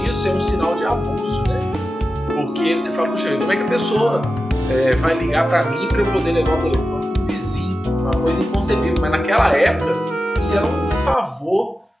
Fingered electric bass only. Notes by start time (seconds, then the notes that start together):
0.06 F#1
0.48 E1
0.89 F#1
1.31 F#1
1.46 F#2
1.73 F#2
2.01 F#1
2.14 C#2
4.51 A#1
4.93 A#1
5.21 A#1
5.35 A#2
5.90 A#1
6.18 A#1
6.46 E1
6.74 F#1
7.15 F#1
7.44 F#1
7.57 F#2
7.85 B1
8.13 C2
8.54 E2
8.68 C2
8.82 D#2
8.96 E2
9.38 E2
9.65 E2
9.79 E3
10.35 E2
10.63 E2
10.91 C#2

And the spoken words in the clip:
disso é um sinal de abuso, né? Porque você fala, puxa, como é que a pessoa é, vai ligar para mim para eu poder levar o telefone para o vizinho? Uma coisa inconcebível. Mas naquela época isso era um favor,